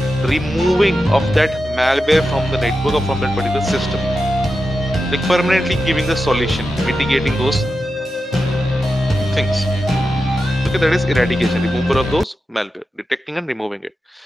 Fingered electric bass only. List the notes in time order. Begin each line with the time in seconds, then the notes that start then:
Already playing: C1
0.28 D1
1.06 G#1
2.11 C1
2.88 G1
3.66 C1
4.94 F1
5.72 C1
6.49 D1
7.27 G#1
8.33 C1
9.10 G1
9.88 C1
11.15 F1
11.93 C1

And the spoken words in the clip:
removing of that malware from the network or from that particular system. Like permanently giving the solution mitigating those things. Okay? That is eradication removal of those malware detecting and removing it